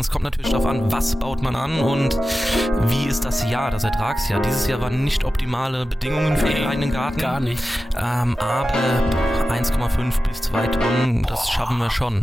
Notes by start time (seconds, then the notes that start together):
0.44 A#3 C#4 E4
0.49 G4 C5
1.75 A#3 C#4 D#4 G4 C#5
1.83 E4
2.03 A#4 C#5
2.17 C#5 E5
2.43 C5
2.51 A#3 D#4 F4
2.57 G#4 C5
3.32 D#5
3.41 F5
3.58 F5
3.84 G#5
4.10 A#5
4.32 G#3 D#4 F4 A#5
4.38 G4 C5
6.05 G#4 C5
6.17 C5 D#5
6.31 F5
6.39 A#2 G#3 C#4
6.43 D#4 F4 C5
8.38 C5 D#5
8.49 C#5 F5
8.64 F5 G#5
8.74 A#3 C#4 E4 G4 C5
9.14 A#3 C#4 D#4 G4 C#5
9.22 E4
10.54 A#3 C#4 E4 G4 C5
10.80 A#3 D#4 F4 G#4 C5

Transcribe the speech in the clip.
Es kommt natürlich darauf an, was baut man an und wie ist das Jahr, das Ertragsjahr. Dieses Jahr waren nicht optimale Bedingungen für Nee, den eigenen Garten. gar nicht. Ähm, aber 1,5 bis 2 Tonnen, das schaffen wir schon.